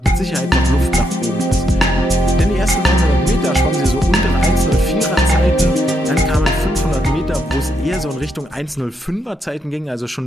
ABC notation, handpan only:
X:1
M:4/4
L:1/16
Q:"Swing 16ths" 1/4=103
K:Fm
V:1 name="Handpan" clef=bass
F, A, F, C F, F F, A, F, C F, A, F, C F, F | F, A, F, C F, A, F, C F, F F, A, F, C F, A, | E, E E, G E, C E, E E, C E, E E, G E, C | E, E E, C E, E E, G E, C G, E, z G, C C |]